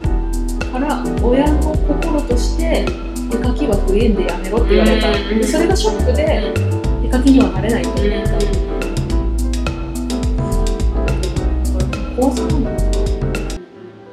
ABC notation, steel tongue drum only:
X:1
M:4/4
L:1/16
Q:"Swing 16ths" 1/4=106
K:G
V:1 name="Steel tongue drum"
E z B,2 E2 B, A2 e z G2 D E2 | E z B,2 E2 B, A2 e z G2 D E2 | E z B,2 E2 B, A2 e e d z A F E | E z B,2 E2 B, A2 e z G2 D E2 |
E z B,2 E2 B, A2 e z G2 D E2 | ^D z B,2 D2 B, A2 ^d z G2 D D2 |]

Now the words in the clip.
から親の心として絵描きは食えんでやめろって言われた。それがショックで絵描きにはなれないと思ったんだけどだから怖さなのかな。私